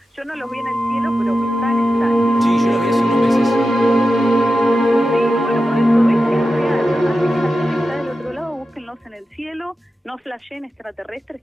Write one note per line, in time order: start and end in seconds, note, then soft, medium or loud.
0.29 5.01 A#2 medium
0.29 9.83 A#3 medium
0.29 9.83 A#4 medium
0.29 9.73 C6 medium
0.74 9.73 A#3 medium
0.86 6.90 C#4 medium
1.06 6.91 G#4 medium
2.44 5.02 C5 medium
4.99 9.71 D#3 medium
5.34 9.70 F#4 medium
5.72 9.71 C#5 medium
5.97 9.71 F4 medium